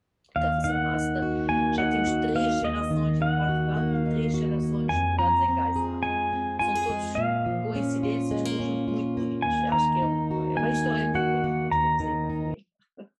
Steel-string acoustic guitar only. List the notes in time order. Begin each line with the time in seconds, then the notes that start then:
0.36 D#2
0.65 D#3
0.94 D#4
1.22 F#4
1.50 A#3
1.79 D#4
2.07 F#4
2.35 A#3
2.62 D#2
2.91 D#3
3.21 D#4
3.49 F#4
3.77 A#3
4.06 D#4
4.34 F#4
4.63 A#3
4.91 F2
5.19 F3
5.48 C4
5.76 G#4
6.04 G#3
6.33 C4
6.61 F4
6.75 G#4
6.90 G#3
7.17 A#2
7.46 F3
7.75 C#4
8.03 F4
8.31 G#3
8.45 A#3
8.60 C#4
8.88 F4
9.17 A#3
9.45 D#2
9.73 D#3
10.02 D#4
10.31 F#4
10.59 A#3
10.86 D#4
11.15 F#4
11.44 A#3
11.71 D#2
12.00 D#3
12.29 D#4